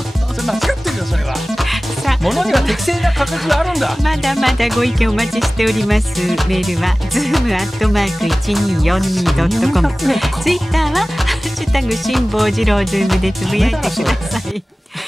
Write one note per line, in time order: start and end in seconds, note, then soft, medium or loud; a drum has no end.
0.05 0.10 A2 medium
0.05 snare medium
0.05 shaker soft
0.15 0.23 A3 medium
0.15 kick loud
0.15 tambourine medium
0.15 shaker soft
0.28 0.37 A2 medium
0.28 closed hi-hat soft
0.28 shaker soft
0.39 0.50 E3 medium
0.39 open hi-hat loud
0.39 ride medium
0.39 tambourine medium
0.39 shaker medium
0.53 0.58 A3 loud
0.53 snare medium
0.53 shaker soft
0.63 0.71 A2 medium
0.63 kick loud
0.63 snare loud
0.63 clap loud
0.63 tambourine medium
0.63 shaker soft
0.77 0.82 A2 medium
0.77 snare medium
0.77 shaker soft
0.86 0.98 A2 medium
0.86 clap medium
0.86 mid tom loud
0.86 open hi-hat loud
0.86 ride medium
0.86 tambourine medium
0.86 shaker medium
1.01 1.13 A2 medium
1.01 mid tom medium
1.01 shaker soft
1.11 1.22 A3 medium
1.11 kick loud
1.11 tambourine medium
1.11 shaker soft
1.25 1.33 A2 medium
1.25 shaker soft
1.35 1.46 E3 medium
1.35 snare loud
1.35 open hi-hat loud
1.35 ride medium
1.35 tambourine medium
1.35 shaker medium
1.49 1.54 A3 loud
1.49 shaker soft
1.59 1.67 A2 medium
1.59 kick loud
1.59 snare loud
1.59 clap loud
1.59 tambourine medium
1.59 shaker soft
1.73 1.78 A3 medium
1.73 mid tom loud
1.73 shaker soft
1.83 1.94 A2 medium
1.83 snare medium
1.83 open hi-hat loud
1.83 ride medium
1.83 tambourine medium
1.83 shaker medium
1.90 snare loud
1.90 tambourine medium
1.97 2.00 C3 loud
1.97 snare medium
1.97 tambourine medium
1.97 shaker soft
2.02 snare loud
2.02 tambourine medium
2.07 2.15 A2 medium
2.07 kick loud
2.07 shaker soft
2.21 2.29 A2 medium
2.21 shaker soft
2.31 2.42 E3 medium
2.31 open hi-hat loud
2.31 ride medium
2.31 tambourine medium
2.31 shaker medium
2.45 2.50 A3 loud
2.45 shaker soft
2.55 2.63 D3 loud
2.55 kick loud
2.55 snare loud
2.55 clap loud
2.55 tambourine medium
2.55 shaker soft
2.69 2.74 E3 loud
2.69 snare soft
2.69 shaker soft
2.79 2.84 G3 medium
2.79 mid tom medium
2.79 open hi-hat loud
2.79 ride medium
2.79 tambourine medium
2.79 shaker medium
2.93 3.05 A2 medium
2.93 mid tom medium
2.93 shaker soft
3.03 3.11 A3 medium
3.03 kick loud
3.03 tambourine loud
3.03 shaker soft
3.16 3.25 A2 medium
3.16 snare medium
3.16 shaker soft
3.26 3.38 E3 medium
3.26 open hi-hat loud
3.26 ride medium
3.26 tambourine medium
3.26 shaker medium
3.40 3.49 E3 medium
3.40 snare soft
3.40 shaker soft
3.51 3.59 A2 medium
3.51 kick loud
3.51 clap loud
3.51 tambourine medium
3.51 shaker soft
3.65 3.70 A2 medium
3.65 shaker soft
3.75 3.86 A2 medium
3.75 open hi-hat loud
3.75 ride medium
3.75 tambourine medium
3.75 shaker medium
3.89 3.94 A2 medium
3.89 snare medium
3.89 shaker soft
3.99 4.07 A3 medium
3.99 kick loud
3.99 tambourine medium
3.99 shaker soft
4.13 4.21 A2 medium
4.13 closed hi-hat soft
4.13 shaker soft
4.22 4.34 E3 medium
4.22 open hi-hat loud
4.22 ride medium
4.22 tambourine medium
4.22 shaker medium
4.37 4.42 A3 loud
4.37 snare soft
4.37 shaker soft
4.47 4.55 A2 medium
4.47 kick loud
4.47 snare loud
4.47 clap loud
4.47 tambourine medium
4.47 shaker soft
4.60 4.66 A2 medium
4.60 snare medium
4.60 shaker soft
4.71 4.82 A2 medium
4.71 clap medium
4.71 mid tom medium
4.71 open hi-hat loud
4.71 ride medium
4.71 tambourine medium
4.71 shaker medium
4.85 4.97 A2 medium
4.85 mid tom medium
4.85 shaker soft
4.95 5.06 A3 medium
4.95 kick loud
4.95 tambourine medium
4.95 shaker soft
5.09 5.17 A2 medium
5.09 shaker soft
5.19 5.30 E3 medium
5.19 open hi-hat loud
5.19 ride medium
5.19 tambourine medium
5.19 shaker medium
5.33 5.38 A3 loud
5.33 shaker soft
5.43 5.51 A2 medium
5.43 kick loud
5.43 snare loud
5.43 clap loud
5.43 tambourine loud
5.43 shaker soft
5.57 5.62 A3 medium
5.57 mid tom medium
5.57 shaker soft
5.67 5.78 A2 medium
5.67 open hi-hat loud
5.67 ride medium
5.67 tambourine medium
5.67 shaker medium
5.80 5.84 C3 loud
5.80 closed hi-hat soft
5.80 shaker soft
5.91 5.99 A2 medium
5.91 kick loud
5.91 tambourine loud
5.91 shaker soft
6.05 6.13 A2 medium
6.05 shaker soft
6.15 6.26 E3 medium
6.15 open hi-hat loud
6.15 ride medium
6.15 tambourine medium
6.15 shaker medium
6.29 6.34 A3 loud
6.29 shaker soft
6.38 6.47 D3 loud
6.38 kick loud
6.38 snare loud
6.38 clap loud
6.38 tambourine medium
6.38 shaker soft
6.52 6.58 E3 loud
6.52 snare soft
6.52 shaker soft
6.63 6.68 G3 medium
6.63 mid tom medium
6.63 open hi-hat loud
6.63 ride medium
6.63 tambourine medium
6.63 shaker medium
6.77 6.89 A2 medium
6.77 mid tom loud
6.77 shaker soft
6.87 6.95 A3 medium
6.87 kick loud
6.87 tambourine medium
6.87 shaker soft
7.00 7.09 A2 medium
7.00 snare medium
7.00 shaker soft
7.11 7.22 E3 medium
7.11 open hi-hat loud
7.11 ride medium
7.11 tambourine medium
7.11 shaker medium
7.25 7.33 E3 medium
7.25 shaker soft
7.34 7.43 A2 medium
7.34 kick loud
7.34 snare loud
7.34 clap loud
7.34 tambourine loud
7.34 shaker soft
7.49 7.54 A2 medium
7.49 closed hi-hat soft
7.49 shaker soft
7.59 7.70 A2 medium
7.59 open hi-hat loud
7.59 ride medium
7.59 tambourine medium
7.59 shaker medium
7.73 7.78 A2 medium
7.73 snare medium
7.73 shaker soft
7.83 7.91 A3 medium
7.83 kick loud
7.83 tambourine medium
7.83 shaker soft
7.97 8.05 A2 medium
7.97 closed hi-hat soft
7.97 shaker soft
8.07 8.18 E3 medium
8.07 open hi-hat loud
8.07 ride medium
8.07 tambourine medium
8.07 shaker medium
8.20 8.26 A3 loud
8.20 snare soft
8.20 shaker soft
8.31 8.39 A2 medium
8.31 kick loud
8.31 snare loud
8.31 clap loud
8.31 tambourine medium
8.31 shaker soft
8.45 8.50 A2 medium
8.45 snare medium
8.45 shaker soft
8.55 8.66 A2 medium
8.55 clap medium
8.55 mid tom loud
8.55 open hi-hat loud
8.55 ride medium
8.55 tambourine medium
8.55 shaker medium
8.69 8.81 A2 medium
8.69 mid tom medium
8.69 shaker soft
8.79 8.90 A3 medium
8.79 kick loud
8.79 tambourine medium
8.79 shaker soft
8.93 9.01 A2 medium
8.93 shaker soft
9.02 9.08 C3 medium
9.02 open hi-hat loud
9.02 ride medium
9.02 tambourine medium
9.02 shaker medium
9.17 9.20 C3 medium
9.17 shaker soft
9.27 9.38 C3 medium
9.27 kick loud
9.27 snare loud
9.27 clap loud
9.27 tambourine medium
9.27 shaker soft
9.41 9.47 A1 medium
9.41 mid tom loud
9.41 shaker soft
9.51 9.59 A2 medium
9.51 open hi-hat loud
9.51 ride medium
9.51 tambourine medium
9.51 shaker medium
9.64 9.70 A2 loud
9.64 closed hi-hat soft
9.64 shaker soft
9.74 9.83 A2 medium
9.74 kick loud
9.74 tambourine medium
9.74 shaker soft
9.89 9.97 A2 medium
9.89 shaker soft
9.99 10.10 E3 medium
9.99 open hi-hat loud
9.99 ride medium
9.99 tambourine medium
9.99 shaker medium
10.13 10.19 A3 loud
10.13 shaker soft
10.23 10.31 D3 loud
10.23 kick loud
10.23 snare loud
10.23 clap loud
10.23 tambourine medium
10.23 shaker soft
10.37 10.42 E3 loud
10.37 snare soft
10.37 shaker soft
10.47 10.52 G3 medium
10.47 mid tom loud
10.47 open hi-hat loud
10.47 ride medium
10.47 tambourine medium
10.47 shaker medium
10.61 10.73 A2 medium
10.61 mid tom loud
10.61 shaker soft
10.71 10.79 A3 medium
10.71 kick loud
10.71 tambourine medium
10.71 shaker soft
10.85 10.93 A2 medium
10.85 snare medium
10.85 shaker soft
10.95 11.06 E3 medium
10.95 open hi-hat loud
10.95 ride medium
10.95 tambourine medium
10.95 shaker medium
11.09 11.17 E3 medium
11.09 snare medium
11.09 shaker soft
11.19 11.27 A2 medium
11.19 kick loud
11.19 clap loud
11.19 tambourine medium
11.19 shaker soft
11.33 11.38 A2 medium
11.33 shaker soft
11.43 11.54 A2 medium
11.43 open hi-hat loud
11.43 ride medium
11.43 tambourine medium
11.43 shaker medium
11.57 11.62 A2 medium
11.57 snare soft
11.57 shaker soft
11.67 11.75 A3 medium
11.67 kick loud
11.67 tambourine medium
11.67 shaker soft
11.81 11.89 A2 medium
11.81 closed hi-hat soft
11.81 shaker soft
11.91 12.02 E3 medium
11.91 open hi-hat loud
11.91 ride medium
11.91 tambourine medium
11.91 shaker medium
12.04 12.10 A3 loud
12.04 snare soft
12.04 shaker soft
12.15 12.23 A2 medium
12.15 kick loud
12.15 snare loud
12.15 clap loud
12.15 tambourine medium
12.15 shaker soft
12.29 12.34 A2 medium
12.29 snare soft
12.29 shaker soft
12.39 12.50 A2 medium
12.39 clap medium
12.39 mid tom loud
12.39 open hi-hat loud
12.39 ride medium
12.39 tambourine medium
12.39 shaker medium
12.53 12.65 A2 medium
12.53 mid tom loud
12.53 shaker soft
12.63 12.74 A3 medium
12.63 kick loud
12.63 tambourine medium
12.63 shaker soft
12.77 12.85 A2 medium
12.77 shaker soft
12.87 12.98 E3 medium
12.87 open hi-hat loud
12.87 ride medium
12.87 tambourine medium
12.87 shaker medium
13.01 13.06 A3 loud
13.01 shaker soft
13.11 13.19 A2 medium
13.11 kick loud
13.11 snare loud
13.11 clap loud
13.11 tambourine loud
13.11 shaker soft
13.25 13.30 A3 medium
13.25 mid tom loud
13.25 shaker soft
13.35 13.46 A2 medium
13.35 open hi-hat loud
13.35 ride medium
13.35 tambourine medium
13.35 shaker medium
13.49 13.52 C3 loud
13.49 closed hi-hat soft
13.49 shaker soft
13.59 13.67 A2 medium
13.59 kick loud
13.59 tambourine loud
13.59 shaker soft
13.73 13.81 A2 medium
13.73 shaker soft
13.83 13.94 E3 medium
13.83 open hi-hat loud
13.83 ride medium
13.83 tambourine medium
13.83 shaker medium
13.97 14.02 A3 loud
13.97 shaker soft
14.06 14.15 D3 loud
14.06 kick loud
14.06 snare loud
14.06 clap loud
14.06 tambourine medium
14.06 shaker soft
14.21 14.26 E3 loud
14.21 snare soft
14.21 shaker soft
14.31 14.36 G3 medium
14.31 mid tom loud
14.31 open hi-hat loud
14.31 ride medium
14.31 tambourine medium
14.31 shaker medium
14.45 14.51 A2 medium
14.45 mid tom loud
14.45 shaker soft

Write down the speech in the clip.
う。それ間違ってるよそれは。さあ。物には適正な価格があるんだ。まだまだご意見お待ちしております。メールはズームアットマーク一二四二ドットコム。ツイッターはハッシュタグ辛坊治郎ズームでつぶやいてください。